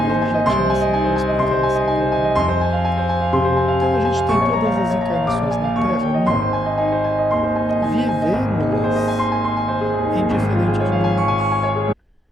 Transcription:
grand piano
Already playing: G#1 D#2 D#4 C5 D#5 G#5 C6
0.09 C5
0.22 G#5
0.34 D#5
0.46 C2 C6
0.57 C5
0.70 G#5
0.81 D#5
0.93 D#4 G#5
1.04 C5
1.16 G#5
1.28 D#5
1.39 C2 C6
1.51 C5
1.63 G#5
1.75 D#5
1.87 D#4 G#5
2.00 C5
2.12 G#5
2.24 D#5
2.35 F2 C6
2.48 C5
2.61 G#5
2.73 F5
2.85 G#5
2.97 C5
3.09 G#5
3.21 F5
3.33 C3 C6
3.45 C5
3.56 G#5
3.68 F5
3.81 G#5
3.94 C5
4.05 G#5
4.16 F5
4.28 A#1 C#6
4.42 C#5
4.53 A#5
4.65 F5
4.77 A#5
4.90 C#5
5.01 A#5
5.14 F5
5.27 A#1 D6
5.39 D5
5.51 G#5
5.64 F5
5.76 D#2 C#6
5.89 C#5
6.03 G5
6.14 D#5
6.27 G#1 C6
6.41 C5
6.53 G#5
6.66 D#5
6.77 D#4 G#5
6.92 C5
7.04 G#5
7.18 D#5
7.31 D#2 C6
7.43 C5
7.56 G#5
7.69 D#5
7.82 D#4 G#5
7.97 C5
8.08 G#5
8.22 D#5
8.33 G#1
8.47 D#2
8.59 D#4
8.72 G#4
8.84 C5
8.96 D#5
9.08 G#5
9.19 C6
9.32 G#5
9.44 C6
9.57 G#5
9.68 C5
9.81 G#4
9.94 D#2
10.05 D#4
10.19 D#2
10.30 G#1
10.42 G#2
10.55 F4
10.67 G#4
10.80 C#5
10.92 F5
11.04 G#5
11.18 C#6
11.28 G#5
11.40 C#6
11.51 G#5
11.63 C#5
11.75 G#4
11.88 G#2

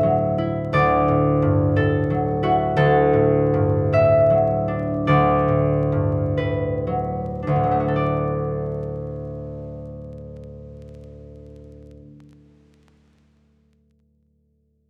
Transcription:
harp
Already playing: D2 A2 A3 F#4 A4 E5
0.03 F#3
0.38 E4
0.73 D2 D5
1.08 A2
1.42 G2
1.76 A2 A4
2.10 F#3
2.43 E4 F#4
2.76 D2 A4
3.13 A2
3.54 G2
3.92 A2 E5
4.30 F#3
4.68 D4
5.07 D2 D5
5.48 A2
5.92 G2
6.37 A2 B4
6.87 F#3
7.43 D4
7.47 D2
7.56 A2
7.64 F#3
7.71 A3
7.80 F#4
7.88 A4
7.96 D5

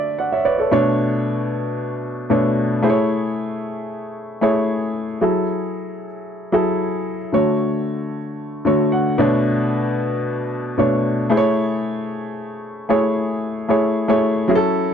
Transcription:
grand piano
Already playing: D3 A3 F#4 C#5 D5 E5
0.19 D5 F#5
0.32 C#5 E5
0.45 B4 C#5 D5
0.58 A4 C#5
0.71 B2 A3 D4 C#5
2.30 B2 A3 D4 C#5
2.82 A3 E4 G#4 C5
2.90 C#5
4.41 A3 E4 G#4 C#5
5.21 F#3 E4 G#4 A4
6.52 F#3 E4 G#4 A4
7.32 D3 A3 F#4 C#5
8.65 D3 A3 F#4 C#5
8.92 F#5
9.18 B2 A3 D4 C#5
10.78 B2 A3 D4 C#5
11.30 A3 E4 G#4 C5
11.37 C#5
12.89 A3 E4 G#4 C#5
13.68 A3 E4 G#4 C#5
14.08 A3 E4 G#4 C#5
14.48 F#3 C#4 E4 G#4
14.55 A4

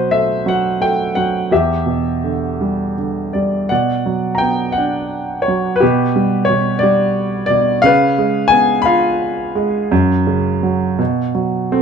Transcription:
grand piano
Already playing: B2 F#3 B4 C5 D#5
0.11 A3 E5
0.46 F#3 F#5
0.80 A3 G5
1.15 F#3 F#5
1.51 E2 G4 E5
1.86 B2
2.24 D3
2.61 G3
2.98 D3
3.33 G3 D5
3.69 B2 D5 F#5
4.06 F#3
4.35 G5 A#5
4.42 B3
4.72 F#5
4.78 D4
5.42 C#5
5.48 F#3
5.76 B4
5.80 B2 G4
6.16 G3
6.45 C#5
6.50 B2
6.79 D5
6.83 G3
7.46 B2 D5
7.82 C#3 B4 F5
8.18 G#3
8.48 B3 G#5
8.82 F5 B5
8.86 F4
9.55 G#3
9.92 F#2
10.27 C#3
10.63 F#3
10.99 B2
11.35 F#3
11.72 A3 C4

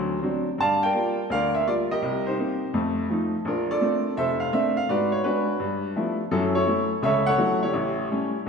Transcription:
upright piano
Already playing: D2 F#3 C5
0.23 F#3 C4 D4
0.58 G2 D5 F5 A5
0.83 A#4 D5 G5
0.93 G3 A#3 F4
1.30 D2 A#4 D5 F5
1.54 E5
1.67 G3 A#3 F4 D5
1.91 G4 A#4 D#5
2.02 C2
2.26 D#4 G4 C5
2.38 A#3 C4 D#4
2.74 F2 A3
3.10 F3 A3 D#4
3.45 A#1 D4 F4 A#4
3.71 F4 A4 D5
3.81 A3 A#3 C4 D4
4.17 F1 A4 C5 E5
4.40 F5
4.52 A3 A#3 C4 D4 E5
4.77 F5
4.89 G#2 F#4 B4 D5
5.12 C#5
5.24 G#3 B3 D4 F#4 B4
5.60 G2
5.96 F3 G3 A3 B3 E4
6.31 F#2 F#3 C#4 E4 A4
6.55 E4 A4 C#5
6.67 F#3 A3 E4
7.02 C#2 C#3 A4 C#5 E5
7.26 A4 C#5 F#5
7.38 F#3 A3 E4
7.63 E4 G4 C#5
7.73 A1
8.11 G3 A3 C#4

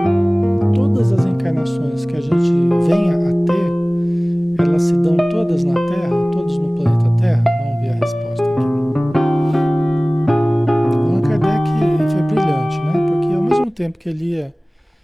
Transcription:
hollow-body jazz guitar
0.04 G2 F4
0.43 A#3
0.61 G#2
0.99 A#2
1.18 C3 A#3
1.57 A#3
2.32 F3
2.71 G#4 C5
2.92 D#5
3.49 C5
4.59 F3
5.19 D#5
5.76 C5
6.11 G#4
6.86 A#2
7.46 F5
8.02 D5
8.39 G#4
8.57 C3
8.95 D3
9.15 D#3 C#4 F4 G4
9.53 C#4 F4 G4
10.27 A#2 D4 F4 G#4
10.67 D4 F4 G#4
10.84 C3
11.23 D3
11.41 D#3 G4
11.82 F4
12.00 D#4
12.37 G4
12.94 F4
13.51 G#4

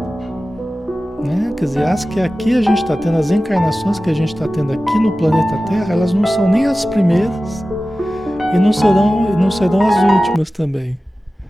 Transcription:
grand piano
Already playing: B1 C#5
0.29 F#3
0.58 B3
0.88 F#4
1.18 D4
1.49 B3
1.76 D2 F#5
2.09 F#3
2.39 A3
2.67 F#4 G5
2.99 D4
3.29 A3
3.56 A2 A5
3.87 F#3
4.15 A3
4.45 F#4
4.73 D4
4.87 B5
5.04 A3
5.27 A1
5.32 A5
5.64 G3
5.95 A3
6.23 G4 E5
6.54 C#4
6.83 A3
7.11 D2
7.42 F#3
7.70 A3
7.99 F#4
8.26 D4
8.40 F#5
8.56 A3
8.77 D2
8.82 G#5
9.12 G#3
9.40 A#3
9.69 G#4
9.80 A#5
9.89 G#5
9.97 F4 F#5
10.05 G#5
10.09 A#5
10.26 A#3

